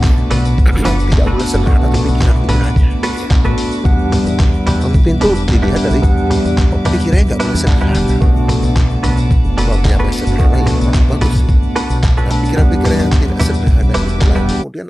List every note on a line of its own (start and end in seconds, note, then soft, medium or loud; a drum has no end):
0.00 0.23 B1 loud
0.00 1.09 A3 loud
0.00 1.09 B3 medium
0.00 1.10 D4 medium
0.00 1.10 F#4 loud
0.00 8.18 B4 medium
0.00 3.81 F#5 medium
0.00 3.81 A5 medium
0.00 12.54 D6 medium
0.00 kick loud
0.00 clap loud
0.00 tambourine soft
0.00 shaker medium
0.17 shaker soft
0.30 0.58 B1 medium
0.30 0.45 D4 medium
0.30 0.45 F#4 medium
0.30 0.45 A4 medium
0.30 0.45 B4 loud
0.30 open hi-hat loud
0.30 tambourine medium
0.30 high conga medium
0.30 low conga medium
0.45 tambourine soft
0.45 shaker medium
0.58 muted clean electric guitar stroke soft
0.58 muted fingered electric bass stroke soft
0.58 kick loud
0.58 tambourine soft
0.58 shaker medium
0.72 0.80 F#1 loud
0.72 shaker soft
0.85 1.39 F#1 medium
0.85 1.06 D4 loud
0.85 1.06 F#4 loud
0.85 1.06 A4 loud
0.85 1.06 B4 loud
0.85 open hi-hat loud
0.85 tambourine medium
0.99 tambourine soft
0.99 shaker medium
1.12 1.63 A3 medium
1.12 1.64 B3 medium
1.12 1.64 D4 medium
1.12 1.64 F#4 medium
1.12 kick loud
1.12 clap loud
1.12 tambourine soft
1.12 shaker medium
1.27 1.60 D4 medium
1.27 1.61 F#4 medium
1.27 1.61 A4 medium
1.27 1.61 B4 medium
1.27 shaker soft
1.40 muted fingered electric bass stroke soft
1.40 open hi-hat loud
1.40 tambourine medium
1.53 1.62 F#1 loud
1.53 tambourine soft
1.53 shaker medium
1.66 2.00 B1 loud
1.66 3.27 A3 loud
1.66 3.27 B3 medium
1.66 3.28 D4 medium
1.66 3.28 F#4 loud
1.66 kick loud
1.66 tambourine soft
1.66 shaker medium
1.81 shaker soft
1.94 muted clean electric guitar stroke loud
1.94 open hi-hat loud
1.94 tambourine medium
1.94 low conga medium
2.08 2.41 B1 loud
2.08 muted clean electric guitar stroke soft
2.08 tambourine soft
2.08 shaker medium
2.21 kick loud
2.21 clap loud
2.21 tambourine soft
2.21 shaker medium
2.36 shaker soft
2.49 2.66 B1 medium
2.49 2.63 D4 medium
2.49 2.63 F#4 medium
2.49 2.63 A4 medium
2.49 2.63 B4 medium
2.49 open hi-hat loud
2.49 tambourine medium
2.49 high conga medium
2.49 low conga medium
2.63 tambourine soft
2.63 shaker medium
2.76 muted clean electric guitar stroke soft
2.76 kick loud
2.76 tambourine soft
2.76 shaker medium
2.90 shaker soft
3.03 3.24 D4 loud
3.03 3.24 F#4 loud
3.03 3.24 A4 loud
3.03 3.24 B4 loud
3.03 open hi-hat loud
3.03 tambourine medium
3.17 tambourine soft
3.17 shaker medium
3.30 3.82 A3 medium
3.30 3.82 B3 medium
3.30 3.82 D4 medium
3.30 3.82 F#4 medium
3.30 kick loud
3.30 clap loud
3.30 tambourine soft
3.30 shaker medium
3.44 3.53 A1 medium
3.44 3.79 D4 medium
3.44 3.79 F#4 medium
3.44 3.79 A4 medium
3.44 3.79 B4 loud
3.44 shaker soft
3.58 open hi-hat loud
3.58 tambourine medium
3.71 tambourine soft
3.71 shaker medium
3.83 4.18 E2 loud
3.83 5.45 G3 loud
3.83 5.45 B3 medium
3.83 5.46 D4 medium
3.83 8.18 E5 medium
3.83 5.46 F#5 loud
3.83 kick loud
3.83 tambourine soft
3.83 shaker medium
3.99 shaker soft
4.12 muted clean electric guitar stroke loud
4.12 open hi-hat loud
4.12 tambourine medium
4.12 low conga medium
4.26 4.59 E2 loud
4.26 muted clean electric guitar stroke soft
4.26 tambourine soft
4.26 shaker medium
4.39 kick loud
4.39 clap loud
4.39 tambourine soft
4.39 shaker medium
4.54 shaker soft
4.66 4.94 E2 medium
4.66 4.81 D4 medium
4.66 4.81 E4 medium
4.66 4.81 G4 medium
4.66 4.81 B4 medium
4.66 open hi-hat loud
4.66 tambourine medium
4.66 high conga medium
4.66 low conga medium
4.81 tambourine soft
4.81 shaker medium
4.94 muted clean electric guitar stroke soft
4.94 muted fingered electric bass stroke soft
4.94 kick loud
4.94 tambourine soft
4.94 shaker medium
5.07 5.16 B1 loud
5.07 shaker soft
5.21 5.76 E1 medium
5.21 5.42 D4 loud
5.21 5.42 E4 medium
5.21 5.42 G4 loud
5.21 5.42 B4 loud
5.21 open hi-hat loud
5.21 tambourine medium
5.35 tambourine soft
5.35 shaker medium
5.48 6.00 G3 medium
5.48 6.00 B3 medium
5.48 6.00 D4 medium
5.48 6.00 F#5 medium
5.48 kick loud
5.48 clap loud
5.48 tambourine soft
5.48 shaker medium
5.62 5.97 D4 medium
5.62 5.97 E4 medium
5.62 5.97 G4 medium
5.62 5.97 B4 medium
5.62 shaker soft
5.76 muted fingered electric bass stroke soft
5.76 open hi-hat loud
5.76 tambourine medium
5.90 5.98 B1 loud
5.90 tambourine soft
5.90 shaker medium
6.02 6.36 E2 loud
6.02 7.63 G3 loud
6.02 7.63 B3 medium
6.02 7.64 D4 medium
6.02 7.64 F#5 loud
6.02 kick loud
6.02 tambourine soft
6.02 shaker medium
6.17 shaker soft
6.30 muted clean electric guitar stroke loud
6.30 open hi-hat loud
6.30 tambourine medium
6.30 low conga medium
6.45 6.77 E2 loud
6.45 muted clean electric guitar stroke soft
6.45 tambourine soft
6.45 shaker medium
6.58 kick loud
6.58 clap loud
6.58 tambourine soft
6.58 shaker medium
6.71 shaker soft
6.85 7.03 E2 medium
6.85 6.99 D4 medium
6.85 7.00 E4 medium
6.85 7.00 G4 medium
6.85 7.00 B4 loud
6.85 open hi-hat loud
6.85 tambourine medium
6.85 high conga medium
6.85 low conga medium
6.99 tambourine soft
6.99 shaker medium
7.12 7.21 E2 loud
7.12 muted clean electric guitar stroke soft
7.12 kick loud
7.12 tambourine soft
7.12 shaker medium
7.26 shaker soft
7.40 7.60 D4 loud
7.40 7.61 E4 loud
7.40 7.61 G4 loud
7.40 7.61 B4 loud
7.40 open hi-hat loud
7.40 tambourine medium
7.54 7.81 E2 loud
7.54 tambourine soft
7.54 shaker medium
7.66 8.18 G3 medium
7.66 8.18 B3 medium
7.66 8.18 D4 medium
7.66 8.18 F#5 medium
7.66 kick loud
7.66 clap loud
7.66 tambourine soft
7.66 shaker medium
7.80 7.89 D2 medium
7.80 8.15 D4 medium
7.80 8.15 E4 medium
7.80 8.15 G4 medium
7.80 8.15 B4 loud
7.80 shaker soft
7.95 8.03 E1 medium
7.95 open hi-hat loud
7.95 tambourine medium
8.08 8.16 B1 medium
8.08 tambourine soft
8.08 shaker medium
8.20 8.54 B1 loud
8.20 9.82 A3 loud
8.20 9.82 B3 medium
8.20 9.82 D4 medium
8.20 9.82 F#4 loud
8.20 14.64 B4 medium
8.20 12.54 F#5 medium
8.20 12.54 A5 medium
8.20 kick loud
8.20 tambourine soft
8.20 shaker medium
8.36 shaker soft
8.48 muted clean electric guitar stroke loud
8.48 open hi-hat loud
8.48 tambourine medium
8.48 low conga medium
8.62 8.95 B1 loud
8.62 muted clean electric guitar stroke soft
8.62 tambourine soft
8.62 shaker medium
8.76 kick loud
8.76 clap loud
8.76 tambourine soft
8.76 shaker medium
8.90 shaker soft
9.03 9.30 B1 medium
9.03 9.17 D4 medium
9.03 9.18 F#4 medium
9.03 9.18 A4 medium
9.03 9.18 B4 medium
9.03 open hi-hat loud
9.03 tambourine medium
9.03 high conga medium
9.03 low conga medium
9.17 tambourine soft
9.17 shaker medium
9.30 muted clean electric guitar stroke soft
9.30 kick loud
9.30 tambourine soft
9.30 shaker medium
9.44 9.53 F#1 loud
9.44 shaker soft
9.58 10.11 F#1 medium
9.58 9.79 D4 loud
9.58 9.79 F#4 medium
9.58 9.79 A4 loud
9.58 9.79 B4 loud
9.58 open hi-hat loud
9.58 tambourine medium
9.72 tambourine soft
9.72 shaker medium
9.85 10.36 A3 medium
9.85 10.37 B3 medium
9.85 10.37 D4 medium
9.85 10.37 F#4 medium
9.85 kick loud
9.85 clap loud
9.85 tambourine soft
9.85 shaker medium
9.99 10.33 D4 medium
9.99 10.33 F#4 medium
9.99 10.33 A4 medium
9.99 10.33 B4 loud
9.99 shaker soft
10.12 muted fingered electric bass stroke soft
10.12 open hi-hat loud
10.12 tambourine medium
10.26 10.35 F#1 loud
10.26 tambourine soft
10.26 shaker medium
10.38 10.72 B1 loud
10.38 12.00 A3 loud
10.38 12.00 B3 medium
10.38 12.00 D4 medium
10.38 12.01 F#4 loud
10.38 kick loud
10.38 tambourine soft
10.38 shaker medium
10.54 shaker soft
10.66 muted clean electric guitar stroke loud
10.66 open hi-hat loud
10.66 tambourine medium
10.66 low conga medium
10.81 11.14 B1 loud
10.81 muted clean electric guitar stroke soft
10.81 tambourine soft
10.81 shaker medium
10.94 kick loud
10.94 clap loud
10.94 tambourine soft
10.94 shaker medium
11.08 shaker soft
11.21 11.39 B1 medium
11.21 11.36 D4 medium
11.21 11.36 F#4 medium
11.21 11.36 A4 medium
11.21 11.36 B4 loud
11.21 open hi-hat loud
11.21 tambourine medium
11.21 high conga medium
11.21 low conga medium
11.36 kick medium
11.36 tambourine soft
11.36 shaker medium
11.48 11.57 B1 medium
11.48 muted clean electric guitar stroke soft
11.48 kick loud
11.48 tambourine soft
11.48 shaker medium
11.63 shaker soft
11.76 11.97 D4 loud
11.76 11.97 F#4 loud
11.76 11.97 A4 loud
11.76 11.97 B4 loud
11.76 open hi-hat loud
11.76 tambourine medium
11.90 12.50 B1 medium
11.90 tambourine soft
11.90 shaker medium
12.03 kick loud
12.03 clap loud
12.03 tambourine soft
12.03 shaker medium
12.17 12.51 D4 medium
12.17 12.51 F#4 medium
12.17 12.51 A4 medium
12.17 12.52 B4 loud
12.17 shaker soft
12.30 12.54 A3 medium
12.30 12.55 B3 medium
12.30 12.55 D4 medium
12.30 12.55 A4 medium
12.30 open hi-hat loud
12.30 tambourine medium
12.45 tambourine soft
12.45 shaker medium
12.56 12.91 E2 loud
12.56 14.18 G3 loud
12.56 14.18 B3 medium
12.56 14.18 D4 medium
12.56 14.64 E5 medium
12.56 14.19 F#5 loud
12.56 14.64 D6 medium
12.56 kick loud
12.56 tambourine soft
12.56 shaker medium
12.72 shaker soft
12.85 muted clean electric guitar stroke loud
12.85 open hi-hat loud
12.85 tambourine medium
12.85 low conga loud
12.99 13.32 E2 loud
12.99 muted clean electric guitar stroke soft
12.99 tambourine soft
12.99 shaker medium
13.12 kick loud
13.12 clap loud
13.12 tambourine soft
13.12 shaker medium
13.27 shaker soft
13.39 13.67 E2 medium
13.39 13.54 D4 medium
13.39 13.54 E4 medium
13.39 13.54 G4 medium
13.39 13.54 B4 medium
13.39 open hi-hat loud
13.39 tambourine medium
13.39 high conga medium
13.39 low conga medium
13.53 tambourine soft
13.53 shaker medium
13.67 muted fingered electric bass stroke soft
13.67 muted clean electric guitar stroke soft
13.67 kick loud
13.67 tambourine soft
13.67 shaker medium
13.81 13.89 B1 loud
13.81 shaker soft
13.94 14.49 E1 medium
13.94 14.15 D4 medium
13.94 14.15 E4 loud
13.94 14.15 G4 loud
13.94 14.15 B4 loud
13.94 open hi-hat loud
13.94 tambourine medium
14.08 tambourine soft
14.08 shaker medium
14.20 14.64 G3 medium
14.20 14.64 B3 medium
14.20 14.64 D4 medium
14.20 14.64 F#5 medium
14.20 kick loud
14.20 clap loud
14.20 tambourine soft
14.20 shaker medium
14.35 14.64 D4 medium
14.35 14.64 E4 medium
14.35 14.64 G4 medium
14.35 14.64 B4 medium
14.35 shaker soft
14.49 muted fingered electric bass stroke soft
14.49 open hi-hat loud
14.49 tambourine medium